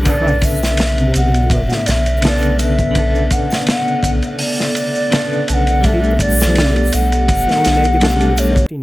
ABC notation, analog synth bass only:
X:1
M:4/4
L:1/8
Q:"Swing 16ths" 1/4=83
K:Bm
V:1 name="Analog synth bass" clef=bass
B,,,3 B,,, F,,, B,,,3- | B,,, z2 B,,, z3 B,,,- | B,,,3 B,,, F,,, B,,,3 |]